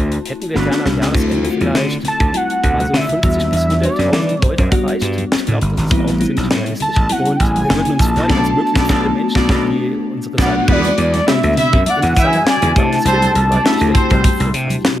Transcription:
Already playing: slap bass D2, horn section A3 F#4 C5, fm electric piano A3 C4 E4 F#4, analog synth lead A5
0.12 closed hi-hat
0.26 closed hi-hat
0.42 closed hi-hat
0.53 slap bass G1, horn section F#3 D4 B4, fm electric piano A3 B3 D4 F#4, snare
0.72 snare
0.85 slap bass C2, snare
1.02 slap bass C#2, snare
1.13 slap bass D2, fm electric piano A3 C4 E4 F#4, kick, crash, muted conga
1.30 closed hi-hat, muted conga, high conga
1.43 fm electric piano A3 C4 E4 F4, closed hi-hat
1.50 fm electric piano F#4
1.60 slap bass E2, closed hi-hat, high conga
1.73 slap bass D3, snare, muted conga
1.91 closed hi-hat
2.03 snare, closed hi-hat, low conga
2.08 analog synth lead A5
2.20 slap bass D2, kick, closed hi-hat
2.32 fm electric piano A3 C4 E4 F#4, closed hi-hat, high conga
2.36 analog synth lead F#5
2.50 closed hi-hat
2.63 slap bass D2, kick, closed hi-hat
2.79 closed hi-hat, high conga
2.93 slap bass D3, analog synth lead E5, snare
3.09 closed hi-hat, muted conga, low conga
3.22 slap bass E2, fm electric piano G3 B3 D4 F#4, kick, closed hi-hat
3.39 slap bass D#2, snare, closed hi-hat
3.52 slap bass E2, closed hi-hat, muted conga
3.56 analog synth lead E5
3.69 snare, closed hi-hat, high conga
3.81 fm electric piano G3 B3 D4 F#4, analog synth lead D5, closed hi-hat
3.99 slap bass F#2, snare, closed hi-hat, high conga
4.12 slap bass E3, snare
4.29 closed hi-hat, muted conga
4.42 analog synth lead C5, kick, closed hi-hat, low conga
4.58 slap bass F#2, kick, closed hi-hat
4.71 fm electric piano G3 B3 D4 F#4, kick, closed hi-hat, muted conga, high conga
4.88 closed hi-hat, muted conga
5.01 slap bass G2, closed hi-hat
5.18 closed hi-hat, high conga
5.32 snare
5.47 slap bass A2, closed hi-hat, low conga
5.61 slap bass G1, closed hi-hat
5.77 slap bass G#1, snare, closed hi-hat
5.90 slap bass A1, fm electric piano G3 B3 C4 E4, kick, closed hi-hat, muted conga
6.07 snare, closed hi-hat, muted conga, high conga
6.20 fm electric piano G3 B3 C4 E4, closed hi-hat
6.37 slap bass B1, snare, closed hi-hat, high conga
6.51 slap bass A2, snare
6.66 closed hi-hat, muted conga
6.80 analog synth lead A5, closed hi-hat, low conga
6.96 slap bass A1, kick, closed hi-hat
7.09 fm electric piano G3 B3 C4 E4, analog synth lead F#5, closed hi-hat, high conga
7.26 closed hi-hat, muted conga
7.36 slap bass A1, analog synth lead G5, kick, closed hi-hat
7.42 analog synth lead G#5
7.56 closed hi-hat, high conga
7.68 slap bass F#1, fm electric piano A#3 C#4 D4 E4, snare
7.85 closed hi-hat, low conga
7.99 slap bass A#1, analog synth lead A5, kick, closed hi-hat
8.16 slap bass A#1, snare, closed hi-hat
8.28 slap bass B1, fm electric piano A3 B3 D4 F#4, horn section B3 A4 D5, kick, snare, crash
8.74 slap bass B1, fm electric piano A3 B3 D4, horn section B3 A4 D5, kick, snare
8.82 fm electric piano F#4
8.88 slap bass B1, fm electric piano A3 B3 D4, horn section B3 A4 D5, kick, snare
8.96 fm electric piano F#4
9.35 slap bass B1, fm electric piano A3 B3 F#4, horn section B3 A4 D5, kick, snare
9.42 fm electric piano D4
9.48 slap bass B1, fm electric piano A3 B3 F#4, horn section B3 A4 D5, kick, snare
9.56 fm electric piano D4
10.37 slap bass B1, fm electric piano A3 B3 F#4, horn section B3 A4 D5, analog synth lead F#5, kick, snare, crash
10.45 fm electric piano D4
10.67 slap bass E2, fm electric piano G#3 B3 D4 F#4, horn section B3 B4, kick, crash
10.72 analog synth lead D5
10.84 snare, closed hi-hat, muted conga, high conga
10.98 slap bass E2, closed hi-hat
11.14 horn section D4 D5, snare, closed hi-hat, high conga
11.26 fm electric piano G#3 B3 D4 F#4, horn section E4 E5, snare, muted conga
11.31 analog synth lead E5
11.43 slap bass D2, closed hi-hat
11.57 horn section E4 E5, snare, closed hi-hat, low conga
11.73 slap bass F#2, kick, closed hi-hat
11.86 horn section D4 D5, analog synth lead F#5, closed hi-hat, muted conga, high conga
12.02 slap bass E2, closed hi-hat
12.16 slap bass E3, horn section E4 E5, analog synth lead G#5, kick, closed hi-hat
12.33 closed hi-hat, high conga
12.47 horn section D4 D5, snare
12.62 slap bass E2, closed hi-hat, low conga
12.75 slap bass C3, fm electric piano A3 D4 E4 G4, analog synth lead A5, kick, closed hi-hat
12.92 snare, closed hi-hat
13.05 slap bass C2, horn section C4 C5, closed hi-hat, muted conga
13.22 closed hi-hat, high conga
13.35 slap bass C2, closed hi-hat
13.51 horn section D4 D5, closed hi-hat, high conga
13.63 fm electric piano A3 D4 E4 F#4, horn section E4 E5, snare
13.71 fm electric piano G4
13.81 slap bass D2, closed hi-hat
13.94 horn section C4 C5, kick, closed hi-hat, low conga
14.10 slap bass C2, kick, closed hi-hat
14.24 kick, closed hi-hat, high conga
14.40 slap bass C2, closed hi-hat, muted conga
14.54 slap bass C3, closed hi-hat
14.70 closed hi-hat, high conga
14.85 snare

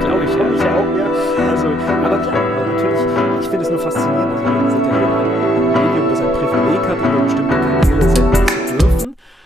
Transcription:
Already playing: felt piano E2 G3 B3 D4 F#4, ambient pad D4 E4 B4 E5
0.09 steel tongue drum E4
0.28 steel tongue drum G4
0.42 steel tongue drum B3
0.59 felt piano E2 G3 B3 D4 F#4
0.74 steel tongue drum E4
1.06 steel tongue drum B4
1.37 felt piano E2 G3 B3 D4 F#4, steel tongue drum B3
1.87 felt piano E2 G3 B3 D4 F#4, steel tongue drum B3
2.02 steel tongue drum D4
2.33 felt piano A2 G3 B3 E4 C#5, steel tongue drum B4
2.67 steel tongue drum E4, ambient pad A4 C#5
2.85 steel tongue drum G4
2.99 steel tongue drum B3
3.16 felt piano A2 G3 B3 C#4 E4
3.32 steel tongue drum E4
3.64 steel tongue drum B4
3.95 felt piano A2 G3 B3 C#4 E4, steel tongue drum B3
4.45 felt piano A2 G3 B3 C#4 E4, steel tongue drum B3
4.60 steel tongue drum C#4
4.90 felt piano A2 G3 B3 C#4, steel tongue drum B4
4.95 felt piano E4
5.25 steel tongue drum E4
5.43 steel tongue drum G4
5.57 steel tongue drum B3
5.74 felt piano A2 G3 B3 C#4 E4
5.90 steel tongue drum E4
6.22 steel tongue drum B4
6.52 felt piano A2 G3 B3 C#4 E4, steel tongue drum B3
7.03 felt piano A2 G3 B3 C#4 E4, steel tongue drum B3
7.18 steel tongue drum C#4
7.49 felt piano E2 D3 G3 B3 F#4, steel tongue drum B4
7.83 fm bass E1, ambient pad E4 B4 D5, steel tongue drum E4, kick, cabasa
8.01 steel tongue drum G4, low conga, cabasa
8.16 steel tongue drum B3, closed hi-hat
8.32 fm bass E1, felt piano G3 B3 D4 F#4, cabasa
8.48 steel tongue drum E4, finger snap, cabasa
8.67 cabasa
8.80 fm bass B1, steel tongue drum B4, kick, closed hi-hat, low conga
8.99 cabasa

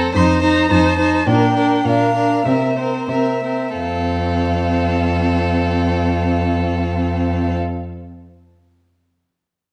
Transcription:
Already playing: viola C4, violin A4
0.15 cello F2, viola D#4, violin C5 C6
0.42 viola D#4, violin C5 A#5
0.70 cello F2, viola D#4, violin C5 A5
0.99 viola D#4, violin C5
1.27 cello A#2, viola D4, violin A#4 G5
1.56 viola D4, violin A#4
1.85 cello A#2, viola D4, violin A#4 F5
2.15 viola D4, violin A#4
2.45 cello C3, viola C4, violin A#4 E5
2.76 viola C4, violin A#4 C5
3.08 cello C3, viola C4, violin A#4 E5
3.43 viola C4, violin A#4
3.76 cello F2, viola C4, violin A4 F5

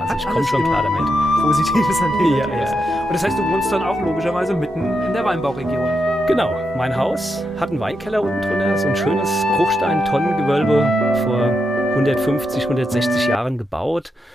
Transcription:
Already playing: grand piano E2 B3 E4 B4, flute A5
0.23 grand piano B4, flute B5
0.61 grand piano E4
0.98 grand piano D2, flute D6
1.37 grand piano E4
1.75 grand piano B4, flute B5
2.12 grand piano G#3
2.50 grand piano B4, flute G#5
2.88 grand piano E4
3.27 grand piano C2, flute A5
3.65 grand piano E4 A4
3.84 flute F#5
4.02 grand piano C#2, flute E5
4.41 grand piano F#4 A#4
4.80 grand piano B1, flute D#5
5.21 grand piano F#4 B4
5.63 grand piano E2, flute D#5
6.07 grand piano G4
6.52 grand piano B4, flute E5
6.95 grand piano G3
7.37 grand piano B4
7.80 grand piano G4
8.23 grand piano G2, flute D5
8.65 grand piano G3 G4 B4
9.08 grand piano G3 G4 B4, flute A5
9.48 grand piano G3 G4 B4
9.87 grand piano G3 G4 B4, flute G5
10.24 grand piano G3 G4 B4
10.62 grand piano A2, flute E5
11.01 grand piano C4 F#4 D5
11.31 flute E5
11.38 grand piano C4 F#4 D5, flute D5
11.76 grand piano C4 F#4 D5
12.15 grand piano C4 F#4 D5
12.53 grand piano C4 F#4 D5
12.91 grand piano B2, flute D5

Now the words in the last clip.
Also Hat ich komme schon klar damit. Positives und Negatives. Ja, und das heißt, du wohnst dann auch logischerweise mitten in der Weinbauregion. Genau. Mein Haus hat einen Weinkeller unten drunter, so ein schönes Bruchstein-Tonnengewölbe vor 150, 160 Jahren gebaut.